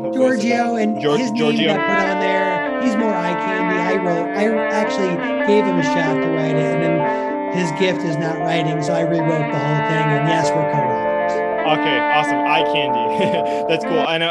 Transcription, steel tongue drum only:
0.00 0.49 A3 medium
0.00 0.35 E4 medium
0.00 0.33 C5 medium
0.20 0.66 A4 medium
0.35 0.81 C5 soft
0.50 0.81 A3 medium
0.50 0.97 F5 soft
0.81 1.26 D4 medium
0.97 1.43 E5 soft
1.12 1.59 A#5 soft
1.27 1.42 D4 medium
1.43 1.96 D4 medium
1.58 2.05 E5 medium
1.74 2.05 A4 medium
1.90 2.36 F5 medium
2.05 2.65 D4 medium
2.20 2.51 A4 medium
2.20 2.49 E5 medium
2.36 2.82 D5 medium
2.50 2.97 E5 medium
2.66 2.96 D4 medium
2.97 3.28 D4 medium
3.12 3.59 E5 soft
3.27 3.75 A#5 soft
3.44 3.59 D4 medium
3.60 4.13 D4 loud
3.74 4.21 E5 soft
3.89 4.21 A4 medium
4.05 4.52 F5 medium
4.20 4.83 D4 medium
4.36 4.68 A4 medium
4.36 4.66 E5 medium
4.51 4.99 D5 medium
4.67 5.14 E5 soft
4.84 5.15 D4 medium
4.84 5.30 A#5 medium
5.13 5.59 C4 medium
5.29 5.76 D5 soft
5.45 5.92 A5 medium
5.61 5.74 C4 medium
5.75 6.29 C4 medium
5.92 6.39 D5 medium
6.07 6.38 G4 medium
6.23 6.69 E5 medium
6.37 6.99 C4 medium
6.53 6.85 G4 medium
6.53 6.84 D5 medium
6.70 7.16 C5 medium
6.85 7.32 D5 soft
7.00 7.32 C4 medium
7.00 7.47 A5 medium
7.30 7.78 D4 medium
7.48 7.94 E5 soft
7.64 8.10 A#5 medium
7.79 7.91 D4 medium
7.93 8.46 D4 medium
8.10 8.56 E5 medium
8.24 8.56 A4 medium
8.40 8.87 F5 medium
8.55 9.17 D4 medium
8.72 9.02 A4 medium
8.72 9.02 E5 soft
8.88 9.34 D5 medium
9.03 9.49 E5 medium
9.19 9.46 D4 medium
9.19 9.64 A#5 medium
9.47 9.49 D4 medium
9.47 9.80 D4 medium
9.65 10.11 A#5 soft
9.81 10.26 A5 medium
9.96 10.09 D4 medium
10.10 10.63 D4 medium
10.10 10.58 F5 medium
10.27 10.72 A5 medium
10.43 10.73 A4 medium
10.43 10.89 D5 medium
10.73 11.52 A3 medium
10.73 11.19 A5 medium
10.89 11.20 A4 medium
11.05 11.51 D5 medium
11.20 11.66 F5 soft
11.35 11.66 A4 medium
11.52 11.97 E5 medium
11.65 11.92 D4 medium
11.82 12.28 A#5 soft
11.97 12.42 A5 medium
12.13 12.26 D4 medium
12.27 12.80 D4 medium
12.27 12.74 F5 medium
12.43 12.87 A5 medium
12.60 12.90 A4 medium
12.60 13.05 D5 medium
12.89 13.68 A3 medium
12.89 13.35 A5 medium
13.05 13.36 A4 medium
13.20 13.66 D5 medium
13.36 13.82 F5 medium
13.52 13.82 A4 medium
13.66 13.97 E5 medium
13.81 14.05 A3 medium
13.98 14.05 F5 medium

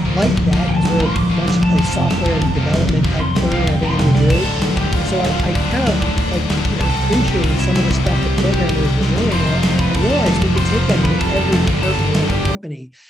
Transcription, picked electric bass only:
0.05 0.20 D1 loud
0.21 0.35 D1 medium
0.37 0.51 G1 medium
0.53 0.67 D1 medium
0.68 0.82 D1 medium
0.84 1.12 A1 medium
1.16 1.29 D1 medium
1.30 1.45 D1 medium
1.46 1.60 D1 medium
1.63 1.77 A1 medium
1.79 1.93 F1 loud
1.93 2.08 F1 medium
2.10 2.24 F1 loud
2.26 2.40 F1 medium
2.42 2.55 F1 loud
2.56 2.71 F1 loud
2.72 2.86 F1 medium
2.89 3.03 A#1 medium
3.04 3.18 F1 loud
3.19 3.33 F1 medium
3.35 3.63 C2 loud
3.67 3.81 F1 loud
3.82 3.96 F1 medium
3.98 4.12 F1 medium
4.13 4.28 C2 medium
4.30 4.42 D1 medium
4.45 4.57 D1 medium
4.60 4.85 D1 medium
4.93 5.05 D1 loud
5.08 5.20 D1 loud
5.24 5.36 D1 medium
5.39 5.51 D1 medium
5.55 5.67 D1 medium
5.70 5.82 D1 medium
5.85 6.10 D1 medium
6.18 6.30 D1 loud
6.32 6.45 D1 loud
6.48 6.61 D1 medium
6.65 6.77 D1 medium
6.81 6.93 C2 loud
6.96 7.08 C2 medium
7.12 7.36 C2 loud
7.43 7.55 C2 loud
7.59 7.71 C2 loud
7.75 7.87 C2 loud
7.91 8.03 C2 medium
8.06 8.18 C2 loud
8.21 8.34 C2 medium
8.37 8.61 C2 loud
8.70 8.81 C2 medium
8.84 8.96 C2 loud
8.99 9.12 C2 medium
9.16 9.28 F1 medium
9.32 9.44 F1 loud
9.47 9.59 F1 medium
9.63 9.87 F1 loud
9.95 10.07 F1 loud
10.10 10.22 F1 loud
10.26 10.38 F1 loud
10.42 10.54 F1 medium
10.57 10.69 F1 loud
10.73 10.85 F1 medium
10.88 11.13 F1 loud
11.21 11.33 F1 loud
11.35 11.48 F1 loud
11.51 11.64 F1 medium
11.67 11.79 G1 medium
11.82 11.94 G1 loud
11.98 12.10 G1 medium
12.13 12.38 G1 medium
12.45 12.55 G1 loud

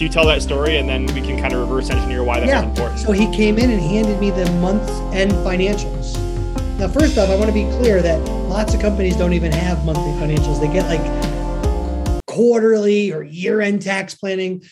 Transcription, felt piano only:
0.00 0.21 C4 medium
0.00 0.25 F4 medium
0.00 0.24 G#4 medium
0.22 3.14 C3 medium
0.64 1.48 E4 medium
1.07 2.72 G3 medium
1.49 2.32 E4 medium
1.91 2.75 G4 medium
2.34 3.16 E4 medium
2.77 3.18 G4 medium
3.18 6.53 F3 medium
3.61 4.44 F4 medium
4.03 5.68 C4 medium
4.45 5.28 F4 medium
4.87 5.70 G#4 medium
5.30 6.13 F4 medium
5.72 6.95 G#4 medium
6.14 6.96 F4 medium
6.55 6.97 C4 medium
6.98 9.90 C3 medium
7.40 8.23 A3 medium
7.83 9.48 G3 medium
8.24 9.08 A3 medium
8.67 9.50 E4 medium
9.10 9.92 A3 medium
9.52 9.93 E4 medium
9.94 12.20 F3 medium
10.38 11.20 F4 medium
10.79 12.20 C4 medium
11.22 12.05 F4 medium
11.63 12.20 G#4 medium
12.06 12.20 F4 medium

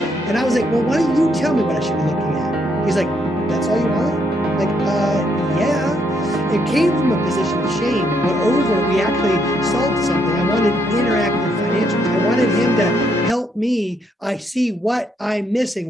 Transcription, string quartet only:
0.04 7.62 F2 medium
0.04 7.62 F3 medium
0.04 11.42 G#3 medium
0.04 7.62 D#4 medium
0.04 3.81 G4 medium
3.84 11.42 F4 medium
7.65 11.42 C#2 medium
7.65 11.43 C#3 medium
7.65 11.42 G#4 medium
11.45 13.30 A#2 medium
11.45 13.30 F3 medium
11.45 13.30 G#3 medium
11.45 13.30 C#4 medium
11.45 13.30 C5 medium

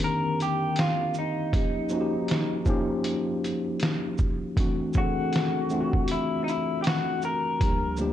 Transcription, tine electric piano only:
0.00 1.55 D3 medium
0.00 1.56 D#3 medium
0.00 1.53 A#3 medium
0.00 1.55 C4 medium
0.00 1.56 D4 medium
0.00 1.55 G4 medium
0.00 1.56 A#4 medium
1.52 1.88 F3 medium
1.52 1.88 A#3 medium
1.52 1.89 C#4 medium
1.52 1.90 D#4 medium
1.52 1.90 G4 medium
1.90 2.61 F3 medium
1.90 2.62 A#3 medium
1.90 2.62 C#4 medium
1.90 2.63 D#4 medium
1.90 2.01 F#4 medium
2.01 2.66 G4 medium
2.66 4.07 F3 medium
2.66 4.08 A#3 medium
2.66 4.08 C#4 medium
2.66 4.09 D#4 medium
2.70 4.09 G4 loud
4.56 4.92 E3 medium
4.56 4.92 A3 medium
4.56 4.93 C4 medium
4.56 4.93 D4 medium
4.60 4.94 F#4 medium
4.94 5.65 E3 medium
4.94 5.66 A3 medium
4.94 5.66 C4 medium
4.94 5.67 D4 medium
4.94 5.05 G#4 medium
5.04 5.70 A4 medium
5.70 7.11 E3 medium
5.70 7.12 A3 medium
5.70 7.12 C4 medium
5.70 7.13 D4 medium
5.70 5.81 F4 medium
5.80 7.17 F#4 medium
7.60 7.96 D2 medium
7.60 7.96 F3 medium
7.60 7.96 G3 medium
7.60 7.97 A#3 medium
7.60 7.97 D4 medium
7.60 7.98 G4 medium
7.97 8.13 D2 medium
7.97 8.13 F3 medium
7.97 8.13 G3 medium
7.97 8.13 A#3 medium
7.97 8.13 D4 medium
8.02 8.13 G4 medium

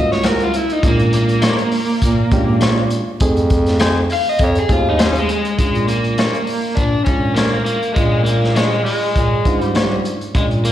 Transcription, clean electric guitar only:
0.23 0.43 G3 medium
0.23 0.43 C#4 medium
0.23 0.43 F#4 medium
0.23 0.43 A#4 medium
1.42 1.61 G#3 loud
1.42 1.62 D4 medium
1.42 1.62 F4 loud
1.42 1.62 C#5 loud
2.61 2.80 G#3 medium
2.61 2.81 D4 medium
2.61 2.81 F4 medium
2.61 2.81 C#5 medium
3.80 3.99 A3 loud
3.80 3.99 D#4 loud
3.80 3.99 G#4 loud
3.80 4.00 C5 loud
4.99 5.18 A3 medium
4.99 5.18 D#4 medium
4.99 5.18 G#4 medium
4.99 5.18 C5 medium
6.19 6.37 G#3 medium
6.19 6.37 D4 medium
6.19 6.38 F4 medium
6.19 6.38 C#5 medium
7.37 7.56 G#3 medium
7.37 7.56 D4 medium
7.37 7.56 F4 medium
7.37 7.57 C#5 medium
8.56 8.75 G#3 medium
8.56 8.75 D4 medium
8.56 8.75 F4 medium
8.56 8.76 C#5 medium
9.75 9.94 G#3 medium
9.75 9.94 D4 medium
9.75 9.95 F4 medium
9.75 9.95 C#5 medium

